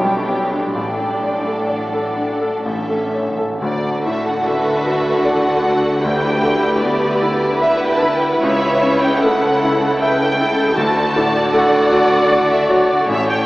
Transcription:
Already playing: grand piano B1, double bass section B1, cello section B2, viola section D4, violin section G4 C#5, flute section G5
0.05 grand piano G3
0.29 grand piano G4
0.51 grand piano D4
0.74 grand piano A1, double bass section A1, cello section A2, timpani A2, viola section D4, violin section A4 D5, flute section G5
1.00 grand piano A3
1.23 grand piano D5
1.47 grand piano A4
1.69 grand piano D5, flute section F#5
1.93 grand piano A4
2.17 grand piano D4
2.41 grand piano A4
2.65 grand piano A1, timpani A2, viola section C#4, violin section A4 E5
2.90 grand piano A3
3.02 timpani A2
3.11 timpani A2, grand piano C#5
3.20 timpani A2
3.30 timpani A2
3.39 timpani A2, grand piano A4
3.47 timpani A2
3.61 double bass section D2, grand piano D2, timpani D3, cello section D3, violin section F#4 A4 D5
4.05 grand piano A2, violin section E5
4.26 violin section F#5
4.46 grand piano A3, viola section B4, violin section E5
4.86 grand piano F#4
5.23 viola section A4, grand piano D5, violin section F#5
5.64 grand piano F#4
6.02 grand piano D2, violin section E4 B4 G5, viola section G4
6.43 grand piano D3
6.81 grand piano B3, violin section D5
7.22 grand piano E4
7.62 viola section B4, grand piano E5, violin section E5
7.77 violin section F#5
7.86 violin section G5
7.94 violin section A5
8.01 grand piano E4, violin section B5
8.08 violin section A5
8.15 violin section G5
8.23 violin section E5
8.32 violin section F#5
8.40 double bass section C#2, grand piano C#2, cello section C#3, viola section C#5, violin section E5
8.83 grand piano C#3
9.02 violin section G5
9.20 grand piano A3, violin section A4 F#5, viola section B4
9.61 grand piano E4, viola section A4
10.01 viola section B4, grand piano E5, violin section G5
10.39 grand piano E4, viola section A4
10.77 double bass section D2, grand piano D2, cello section D3, timpani D3, viola section F#4, violin section F#4 A5
11.15 grand piano A2, viola section D5
11.53 grand piano A3, violin section F#5
11.92 grand piano F#4
12.32 grand piano D5
12.51 violin section E5
12.70 grand piano F#4, violin section C#5
12.91 violin section D5
13.08 double bass section A1, grand piano A1, cello section A2, violin section C#4 A4 E5, viola section C#5
13.29 violin section G5

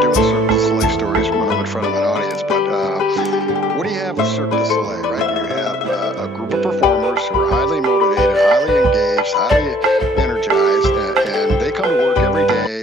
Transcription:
Already playing: nylon-string guitar D3, pan flute B4
0.00 charango B4 D5 B5
0.14 nylon-string guitar A2, charango E4 A4 C5 E5 A5, pan flute A4, bombo low, shaker
0.49 nylon-string guitar A3 C4 E4, charango E4 A4 E5 A5, bombo rim, bombo low
0.65 charango E4 A4 A5
0.81 nylon-string guitar E2, charango E4 A4 E5 A5, bombo low, shaker
1.15 nylon-string guitar A3 C4 E4, charango E4 A4 E5 A5, bombo rim, bombo low
1.32 charango E4 A4 A5
1.49 nylon-string guitar G2, charango B4 E5
1.82 nylon-string guitar G3 B3 D4, charango B4 D5
2.15 nylon-string guitar D3, charango B4 D5
2.49 nylon-string guitar G3 B3 D4, charango G4 B4
2.83 nylon-string guitar D3
3.00 charango G4 B4
3.15 nylon-string guitar G3 B3 D4, charango E4 G4
3.25 charango G4
3.33 charango G4
3.41 charango G4
3.48 nylon-string guitar D3, charango G4
3.55 charango G4
3.63 charango G4
3.70 charango G4
3.83 nylon-string guitar G3 B3 D4
4.17 nylon-string guitar A2, charango C5 E5
4.51 nylon-string guitar A3 C4 E4, charango B4 D5
4.69 charango A4 C5
4.84 nylon-string guitar E2
5.03 charango B4 D5
5.16 nylon-string guitar A3 C4 E4, charango C5
5.21 charango E5
5.28 charango E5
5.36 charango E5
5.44 charango E5
5.50 nylon-string guitar C3, charango E5
5.57 charango E5
5.66 charango E5
5.74 charango E5
5.81 nylon-string guitar G3 C4 E4, charango E5
5.86 pan flute C5, charango E5
5.93 charango E5
6.02 pan flute A4, charango E5
6.17 nylon-string guitar G2
6.49 nylon-string guitar G3 C4 E4, pan flute B4
6.83 charango G4 B4 D5 G5 B5, bombo low
7.02 pan flute B4
7.15 charango B4 D5 G5 B5, bombo rim
7.33 pan flute G4, charango B4 D5 B5, bombo low
7.51 charango B4 D5 G5 B5, bombo low
7.82 pan flute G4, charango B4 D5 G5 B5, bombo rim
8.01 charango B4 D5 B5
8.16 charango G4 B4 D5 G5 B5, pan flute B4, bombo low
8.33 pan flute D5
8.50 charango B4 D5 G5 B5, bombo rim
8.60 pan flute D5
8.66 pan flute B4, charango B4 D5 B5, bombo low
8.84 charango B4 D5 G5 B5, bombo low
9.17 charango B4 D5 G5 B5, bombo rim
9.34 charango B4 D5 B5
9.49 charango E4 A4 C5 E5 A5, pan flute D5, bombo low
9.83 charango E4 A4 E5 A5, pan flute C5, bombo rim
10.00 charango E4 A4 A5, pan flute A4, bombo low
10.17 charango E4 A4 E5 A5, bombo low
10.33 pan flute A4
10.50 charango E4 A4 E5 A5, pan flute G4, bombo rim
10.66 charango E4 A4 A5
10.84 charango E4 G4 C5 E5 G5, bombo low
11.15 charango E4 C5 E5 G5, pan flute C5, bombo rim
11.33 charango E4 C5 G5, pan flute A4
11.49 charango E4 C5 E5 G5, bombo low
11.83 charango E4 C5 E5 G5, pan flute B4, bombo rim
11.99 charango E4 C5 G5
12.15 nylon-string guitar G2, charango G4 B4 D5 G5 B5, bombo low
12.34 pan flute B4
12.49 nylon-string guitar D3, charango B4 D5 G5 B5, bombo rim

